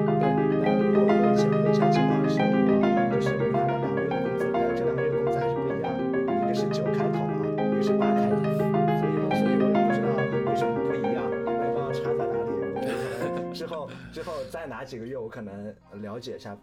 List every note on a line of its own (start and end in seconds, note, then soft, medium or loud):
0.00 0.12 G#3 medium
0.00 0.13 G4 medium
0.00 0.12 G#4 medium
0.00 2.64 G#4 medium
0.07 0.26 D#3 medium
0.07 0.27 F4 medium
0.07 0.27 F5 medium
0.21 0.41 C4 medium
0.21 0.41 G#4 medium
0.38 0.56 D#4 medium
0.38 0.56 G4 medium
0.50 0.70 F3 medium
0.50 0.70 D#5 medium
0.64 0.84 G#3 medium
0.64 0.85 C4 medium
0.64 0.85 G5 medium
0.79 0.99 C4 medium
0.79 0.99 G4 medium
0.93 1.07 G#3 medium
0.93 1.13 G4 medium
0.93 1.13 D#5 medium
1.08 1.27 G#3 medium
1.08 1.28 F4 medium
1.08 1.28 F5 medium
1.22 1.42 C3 medium
1.22 1.42 D#5 medium
1.36 1.56 D#3 medium
1.36 1.57 G4 medium
1.36 1.57 G#4 medium
1.52 1.71 D#5 medium
1.65 1.85 G#3 medium
1.65 1.85 G4 medium
1.65 1.86 G#4 medium
1.80 2.00 D#3 medium
1.80 2.00 F4 medium
1.80 2.00 F5 medium
1.95 2.14 C4 loud
1.95 2.14 G#4 medium
2.10 2.29 D#4 medium
2.10 2.29 G4 medium
2.24 2.43 F3 medium
2.24 2.43 D#5 medium
2.37 2.57 G#3 medium
2.37 2.58 C4 medium
2.37 2.58 G5 medium
2.52 2.72 C4 medium
2.52 2.72 G4 medium
2.67 2.86 G#3 medium
2.67 2.87 G4 medium
2.67 2.87 D#5 medium
2.81 3.01 A#3 medium
2.81 3.01 F4 medium
2.81 6.04 A#4 medium
2.81 3.01 F5 medium
2.96 3.15 C3 medium
2.96 3.15 C#5 medium
3.11 3.30 C#3 medium
3.11 3.30 G4 medium
3.11 3.30 A#4 medium
3.26 3.44 C#5 medium
3.40 3.58 A#3 medium
3.40 3.59 G4 medium
3.40 3.59 A#4 medium
3.54 3.73 C#3 medium
3.54 3.73 F4 medium
3.54 3.73 F5 medium
3.69 3.87 A#4 medium
3.83 4.02 C#4 medium
3.83 4.02 G4 medium
3.97 4.16 F3 medium
3.97 4.16 C#5 medium
4.11 4.30 A#3 medium
4.11 4.31 C4 medium
4.11 4.30 G5 medium
4.25 4.45 C4 medium
4.25 4.45 G4 medium
4.40 4.54 A#3 medium
4.40 4.60 G4 medium
4.40 4.59 C#5 medium
4.54 4.74 A#3 medium
4.54 4.74 F4 medium
4.54 4.74 F5 medium
4.69 4.88 C3 medium
4.69 4.88 C#5 medium
4.84 5.03 C#3 medium
4.84 5.03 G4 medium
4.84 5.03 A#4 medium
4.98 5.17 C#5 medium
5.12 5.32 A#3 medium
5.12 5.31 G4 medium
5.12 5.32 A#4 medium
5.27 5.46 C#3 medium
5.27 5.46 F4 medium
5.27 5.46 F5 medium
5.41 5.60 A#4 medium
5.56 5.75 C#4 medium
5.56 5.75 G4 medium
5.70 5.89 F3 medium
5.70 5.89 C#5 medium
5.84 6.04 A#3 medium
5.84 6.04 C4 medium
5.84 6.03 G5 medium
5.99 6.18 C4 medium
5.99 6.18 G4 medium
6.13 6.32 A#3 medium
6.13 6.33 G4 medium
6.13 6.32 C#5 medium
6.28 6.47 G#3 medium
6.28 6.47 F4 medium
6.28 9.56 G#4 medium
6.28 6.47 F5 medium
6.42 6.61 C3 medium
6.42 6.61 D#5 medium
6.57 6.76 D#3 medium
6.57 6.76 G4 medium
6.57 6.76 G#4 medium
6.71 6.90 D#5 medium
6.86 7.05 G#3 medium
6.86 7.05 G4 medium
6.86 7.05 G#4 medium
7.00 7.19 D#3 medium
7.00 7.19 F4 medium
7.00 7.19 F5 medium
7.14 7.33 G#4 medium
7.29 7.48 D#4 medium
7.29 7.48 G4 medium
7.43 7.62 D#5 medium
7.58 7.77 G#3 medium
7.58 7.77 C4 medium
7.58 7.77 G5 medium
7.72 7.91 C4 medium
7.72 7.91 G4 medium
7.87 8.00 G#3 medium
7.87 8.06 G4 medium
7.87 8.06 D#5 medium
8.01 8.20 G#3 medium
8.01 8.20 F4 medium
8.01 8.20 F5 medium
8.15 8.34 C3 medium
8.15 8.35 D#5 medium
8.31 8.49 D#3 medium
8.31 8.49 G4 medium
8.31 8.49 G#4 medium
8.44 8.63 D#5 medium
8.59 8.78 G#3 medium
8.59 8.78 G4 medium
8.59 8.78 G#4 medium
8.74 8.92 D#3 medium
8.74 8.93 F4 medium
8.74 8.92 F5 medium
8.88 9.07 G#4 medium
9.03 9.21 D#4 medium
9.03 9.21 G4 medium
9.17 9.35 D#5 medium
9.31 9.50 G#3 medium
9.31 9.50 C4 medium
9.31 9.50 G5 medium
9.46 9.64 C4 medium
9.46 9.64 G4 medium
9.60 9.79 G#3 medium
9.60 9.79 G4 medium
9.60 9.79 D#5 medium
9.75 9.93 A#3 medium
9.75 9.93 F4 medium
9.75 13.02 A#4 medium
9.75 9.93 F5 medium
9.88 10.07 C3 medium
9.88 10.08 C#5 medium
10.03 10.22 C#3 medium
10.03 10.22 G4 medium
10.03 10.22 A#4 medium
10.18 10.37 C#5 medium
10.32 10.51 A#3 medium
10.32 10.51 G4 medium
10.32 10.51 A#4 medium
10.47 10.65 F4 medium
10.47 10.65 F5 medium
10.61 10.80 A#4 medium
10.76 10.94 C#4 medium
10.76 10.94 G4 medium
10.90 11.09 C#5 medium
11.04 11.23 A#3 medium
11.04 11.23 C4 medium
11.04 11.23 G5 medium
11.18 11.37 C4 medium
11.18 11.37 G4 medium
11.32 11.45 A#3 medium
11.32 11.51 C#5 medium
11.46 11.66 A#3 medium
11.46 11.66 F4 medium
11.46 11.66 F5 medium
11.61 11.80 C3 soft
11.61 11.81 C#5 soft
11.76 11.95 C#3 soft
11.76 11.95 G4 soft
11.76 11.95 A#4 soft
11.90 12.09 C#5 medium
12.05 12.24 A#3 soft
12.05 12.24 G4 soft
12.05 12.24 A#4 medium
12.20 12.39 F4 soft
12.20 12.38 F5 soft
12.34 12.53 A#4 medium
12.48 12.67 C#4 soft
12.48 12.67 G4 soft
12.62 12.81 C#5 soft
12.76 12.96 A#3 medium
12.76 12.96 C4 medium
12.76 12.96 G5 medium
12.92 13.10 C4 soft
12.92 13.10 G4 soft
13.06 13.25 A#3 soft
13.06 13.25 C#5 soft
13.21 13.47 F3 medium
13.21 13.48 F4 medium
13.21 13.47 C5 medium